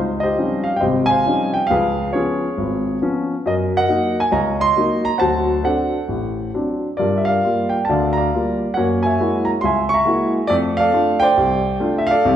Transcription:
0.00 0.32 C#2 medium
0.00 0.37 D#4 medium
0.00 0.78 F4 medium
0.20 1.08 G4 medium
0.20 0.79 C5 medium
0.20 0.68 D#5 medium
0.38 0.69 F3 soft
0.38 0.69 G3 soft
0.38 0.69 C4 soft
0.38 0.70 C#4 soft
0.38 0.70 D#4 medium
0.64 0.81 F5 medium
0.76 1.66 D#5 medium
0.76 0.84 G5 medium
0.81 1.21 G#1 medium
0.81 1.21 C3 medium
0.81 1.09 C5 medium
1.06 1.65 F5 medium
1.06 1.50 G#5 loud
1.11 1.66 C5 medium
1.26 1.58 F3 soft
1.26 1.58 G3 soft
1.26 1.58 C4 soft
1.26 1.58 C#4 soft
1.26 1.58 D#4 medium
1.54 1.70 G5 medium
1.67 2.09 C#2 medium
1.67 2.09 F3 medium
1.67 2.14 F5 medium
1.71 2.15 G#4 medium
1.71 2.55 B4 medium
2.13 2.46 F3 soft
2.13 2.46 B3 soft
2.13 2.46 C#4 medium
2.13 2.99 F4 soft
2.13 2.99 G#4 medium
2.13 2.98 C#5 medium
2.58 2.96 G#1 medium
3.02 3.33 F3 medium
3.02 3.33 B3 soft
3.02 3.34 C#4 medium
3.46 3.83 F#2 medium
3.46 3.75 A#4 medium
3.46 3.54 D#5 medium
3.77 4.59 A#4 medium
3.77 4.31 D#5 medium
3.77 4.21 F#5 loud
3.88 4.19 F#3 soft
3.88 4.20 A#3 soft
3.88 4.20 D#4 medium
4.20 4.34 G#5 medium
4.32 4.70 C#2 medium
4.32 5.16 C#5 medium
4.32 4.59 D#5 medium
4.32 4.63 A#5 medium
4.60 5.15 D#5 medium
4.60 5.07 C6 loud
4.77 5.08 F#3 medium
4.77 5.08 A#3 medium
4.77 5.08 D#4 medium
5.05 5.19 A#5 loud
5.18 5.59 D2 medium
5.18 5.59 F#3 medium
5.18 5.62 C5 medium
5.18 5.63 F#5 medium
5.18 5.65 A5 medium
5.64 5.95 F#3 soft
5.64 5.95 C4 soft
5.64 5.96 D4 medium
5.64 6.50 A4 soft
5.64 6.50 C5 soft
5.64 6.50 F#5 medium
6.08 6.48 A1 medium
6.54 6.86 F#3 soft
6.54 6.87 C4 soft
6.54 6.87 D4 medium
6.97 7.38 G2 medium
6.97 7.43 F4 medium
6.97 7.26 A#4 medium
6.97 7.20 D5 medium
7.17 7.28 E5 medium
7.25 8.14 A#4 soft
7.25 7.88 D5 medium
7.25 7.73 F5 medium
7.44 7.76 G3 soft
7.44 7.76 A#3 soft
7.44 7.76 F4 medium
7.69 7.85 G5 medium
7.85 8.18 A5 medium
7.89 8.27 D2 medium
7.89 8.27 D3 medium
7.89 8.16 D5 medium
7.89 8.16 F5 medium
8.13 8.56 A#5 medium
8.17 8.72 D5 medium
8.17 8.72 F5 medium
8.34 8.64 G3 soft
8.34 8.64 A#3 soft
8.34 8.64 F4 medium
8.74 9.15 F#2 medium
8.74 9.15 A#3 medium
8.74 9.59 A#4 medium
8.74 9.04 C#5 medium
8.74 8.81 F#5 medium
9.03 9.88 C#5 medium
9.03 9.63 E5 medium
9.03 9.49 G#5 medium
9.20 9.51 G#3 soft
9.20 9.51 A#3 soft
9.20 9.51 E4 soft
9.20 9.51 F#4 medium
9.45 9.50 A#5 medium
9.61 10.01 C#2 medium
9.61 9.92 E5 medium
9.61 9.89 C6 medium
9.65 10.47 G#5 medium
9.89 10.31 C#6 loud
9.94 10.46 E5 medium
9.94 10.46 A#5 medium
10.05 10.37 G#3 medium
10.05 10.37 A#3 soft
10.05 10.37 E4 medium
10.05 10.37 F#4 medium
10.47 10.87 F2 medium
10.47 10.88 A3 medium
10.47 10.78 A4 medium
10.47 10.54 D5 loud
10.77 11.63 A4 medium
10.77 11.22 D5 medium
10.77 11.19 F5 loud
10.93 11.25 A3 medium
10.93 11.25 D4 medium
10.93 11.25 F4 medium
11.20 12.07 C5 medium
11.20 12.07 D5 medium
11.20 11.96 G5 loud
11.37 11.76 C2 medium
11.80 12.12 A3 medium
11.80 12.12 D4 medium
11.80 12.12 F4 medium
11.98 12.09 E5 medium
12.07 12.35 A4 medium
12.07 12.35 F5 loud
12.11 12.35 D5 medium
12.25 12.35 C2 medium
12.25 12.35 C3 medium

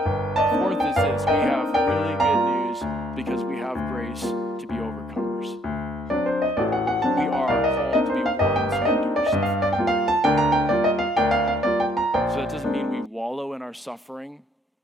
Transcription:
0.00 0.79 A#4 medium
0.00 0.36 D#5 medium
0.00 0.37 G5 medium
0.05 0.46 G1 medium
0.36 0.96 D5 medium
0.36 1.24 D#5 medium
0.36 0.84 A5 medium
0.51 0.84 A#3 medium
0.51 0.84 C4 soft
0.51 0.84 D4 soft
0.51 0.84 D#4 medium
0.80 0.96 G5 medium
0.96 1.36 G1 medium
0.96 1.27 A#4 medium
0.96 1.73 D5 medium
0.96 1.03 F5 medium
1.27 1.74 A#4 medium
1.27 1.84 D#5 medium
1.27 1.73 G5 medium
1.41 1.74 A#3 medium
1.41 1.75 C4 soft
1.41 1.75 D4 soft
1.41 1.75 D#4 medium
1.74 2.63 A#4 medium
1.74 2.19 D5 medium
1.74 2.21 G5 medium
1.87 2.28 G2 medium
1.87 2.28 G3 medium
2.20 3.10 D5 medium
2.20 3.10 F5 medium
2.20 3.10 A#5 loud
2.33 2.67 G3 soft
2.33 2.67 A#3 soft
2.33 2.67 F4 medium
2.81 3.22 D2 medium
3.27 3.61 G3 soft
3.27 3.61 A#3 soft
3.27 3.61 F4 medium
3.75 4.16 D2 medium
4.22 4.55 G3 soft
4.22 4.55 A#3 soft
4.22 4.55 F4 soft
4.69 5.10 D2 medium
5.16 5.50 G3 soft
5.16 5.50 A#3 soft
5.16 5.50 F4 medium
5.64 6.05 D2 medium
6.10 6.44 F#3 soft
6.10 6.45 C4 soft
6.10 6.45 D4 medium
6.10 6.27 D5 medium
6.26 6.41 C5 medium
6.42 6.58 D#5 medium
6.57 6.97 A1 medium
6.57 6.97 A2 medium
6.57 7.46 F#4 medium
6.57 7.46 A4 medium
6.57 6.62 D5 medium
6.72 6.86 F#5 medium
6.87 7.04 F#5 medium
7.02 7.36 F#3 soft
7.02 7.37 C4 soft
7.02 7.37 D4 medium
7.02 7.19 A5 medium
7.17 7.22 F#5 medium
7.32 7.49 F#5 medium
7.48 7.89 C2 medium
7.48 8.38 A#4 medium
7.48 7.76 D5 medium
7.48 7.64 F5 medium
7.64 7.80 D#5 medium
7.77 7.93 D5 medium
7.93 8.28 A#3 soft
7.93 8.28 C4 soft
7.93 8.28 D4 soft
7.93 8.28 D#4 medium
7.93 7.98 D#5 medium
8.10 8.24 C5 medium
8.26 8.31 F5 medium
8.39 8.81 G1 medium
8.39 9.28 G4 medium
8.39 9.28 A#4 medium
8.39 8.56 D#5 medium
8.56 8.72 G5 medium
8.72 8.83 F5 medium
8.82 8.86 D5 medium
8.82 8.92 D#5 medium
8.87 9.19 A#3 soft
8.87 9.19 C4 soft
8.87 9.19 D4 soft
8.87 9.19 D#4 medium
9.16 9.26 D5 medium
9.26 9.41 D#5 medium
9.33 9.72 G2 medium
9.43 9.64 F5 medium
9.62 9.67 D5 medium
9.73 9.87 G5 medium
9.78 10.11 G3 medium
9.78 10.11 A#3 medium
9.78 10.11 F4 medium
9.87 10.07 F5 medium
10.08 10.24 A5 loud
10.24 10.65 D2 medium
10.24 10.65 D3 medium
10.24 11.14 A#4 medium
10.24 10.67 D5 medium
10.24 10.38 G5 loud
10.38 10.55 A#5 loud
10.52 10.70 G5 medium
10.69 11.04 G3 medium
10.69 11.04 A#3 medium
10.69 11.04 F4 medium
10.69 10.84 D5 medium
10.84 10.89 D#5 medium
10.99 11.15 F5 medium
11.17 11.58 D2 medium
11.17 12.09 A#4 medium
11.17 11.62 D5 medium
11.17 11.31 G5 loud
11.31 11.46 F5 medium
11.48 11.53 F5 medium
11.63 11.98 G3 soft
11.63 11.99 A#3 soft
11.63 11.99 F4 medium
11.63 11.80 D5 medium
11.80 11.85 G5 medium
11.97 12.13 A#5 medium
12.14 12.56 A#1 medium
12.14 13.06 C5 medium
12.14 13.06 D5 medium
12.14 12.92 G5 medium
12.64 12.98 G#3 soft
12.64 12.98 A#3 soft
12.64 12.98 C4 soft
12.64 12.98 D4 soft

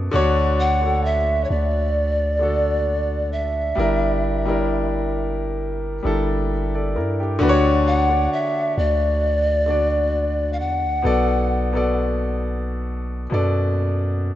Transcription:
0.00 0.15 B2 medium
0.00 0.16 B3 medium
0.00 0.15 A4 medium
0.00 0.15 D5 medium
0.11 1.46 D2 loud
0.11 0.78 D3 loud
0.11 0.79 D4 loud
0.11 0.80 F#4 medium
0.16 0.80 C#5 loud
0.60 1.07 F#5 loud
0.82 2.31 D3 medium
0.82 2.32 D4 medium
0.82 2.33 F#4 medium
0.82 2.33 A4 medium
1.05 1.46 E5 loud
1.44 1.52 C#5 medium
1.50 3.73 D2 medium
1.50 3.32 D5 loud
2.39 3.69 D3 medium
2.39 3.70 D4 medium
2.39 3.70 F#4 medium
2.43 3.71 A4 medium
3.32 4.64 E5 medium
3.75 6.01 G1 loud
3.75 4.42 G3 medium
3.75 4.43 D4 medium
3.75 4.43 E4 medium
3.79 4.44 A#4 loud
4.45 5.95 G3 medium
4.45 5.96 D4 medium
4.45 5.96 E4 medium
4.50 5.97 A#4 medium
6.03 6.97 G1 loud
6.03 7.33 G3 medium
6.03 6.50 D4 medium
6.03 6.50 E4 medium
6.07 6.51 A4 medium
6.75 6.95 A4 medium
6.75 6.95 D5 medium
6.96 7.39 G2 medium
6.96 7.19 E4 medium
6.96 7.19 A#4 medium
7.20 7.38 D4 medium
7.20 7.63 G4 medium
7.39 8.28 D2 loud
7.39 8.05 D3 loud
7.39 8.06 D4 loud
7.39 8.07 F#4 loud
7.39 7.49 B4 medium
7.49 8.11 C#5 loud
7.88 8.34 F#5 loud
8.09 9.59 D3 medium
8.09 9.59 D4 medium
8.09 9.60 F#4 medium
8.09 9.61 D5 medium
8.33 8.80 E5 loud
8.78 10.61 D2 loud
8.78 10.55 D5 loud
9.66 10.96 D3 medium
9.66 10.97 D4 medium
9.66 10.97 F#4 medium
9.70 10.98 D5 medium
10.53 10.61 F5 medium
10.59 10.85 E2 medium
10.59 11.96 F#5 loud
10.84 11.04 D2 loud
11.02 13.28 B1 loud
11.02 11.69 B2 medium
11.02 11.70 B3 medium
11.02 11.70 A4 medium
11.07 11.71 D5 loud
11.72 13.22 B2 medium
11.72 13.23 B3 medium
11.72 13.24 A4 medium
11.77 13.24 D5 loud
13.30 14.36 F#2 loud
13.30 14.36 B2 medium
13.30 14.36 B3 medium
13.30 14.36 A4 medium
13.30 14.36 D5 loud

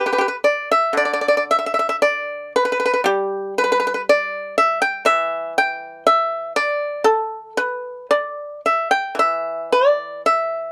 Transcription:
0.06 0.11 G4 soft
0.06 0.12 B4 medium
0.12 0.17 G4 soft
0.12 0.20 B4 medium
0.18 0.26 G4 medium
0.18 0.27 B4 medium
0.28 0.35 B4 soft
0.44 0.68 D5 medium
0.71 0.95 E5 medium
0.93 4.06 D3 medium
0.97 1.04 D5 medium
1.05 1.12 D5 medium
1.13 1.20 D5 medium
1.21 1.27 D5 medium
1.28 1.35 D5 medium
1.37 1.43 D5 medium
1.51 1.57 E5 medium
1.59 1.65 E5 soft
1.66 1.73 E5 medium
1.74 1.78 E5 medium
1.79 1.87 E5 medium
1.89 1.96 E5 medium
2.02 2.52 D5 medium
2.56 2.63 B4 medium
2.65 2.71 B4 medium
2.72 2.78 B4 medium
2.80 2.84 B4 medium
2.86 2.92 B4 medium
2.94 3.00 B4 medium
3.04 6.04 G3 medium
3.04 3.53 G4 medium
3.58 3.63 B4 medium
3.64 3.71 B4 medium
3.72 3.79 B4 medium
3.80 3.86 B4 medium
3.87 3.93 B4 medium
3.94 4.00 B4 medium
4.09 4.55 D5 medium
4.58 4.81 E5 medium
4.82 5.05 G5 medium
5.05 8.08 E3 medium
5.05 5.52 E5 medium
5.58 6.03 G5 medium
6.07 6.52 E5 medium
6.56 7.02 D5 medium
7.04 7.52 A4 medium
7.57 8.06 B4 medium
8.11 8.60 D5 medium
8.66 8.90 E5 medium
8.91 9.16 G5 medium
9.15 10.71 E3 soft
9.19 9.69 E5 medium
9.72 10.21 D5 medium
10.26 10.71 E5 medium

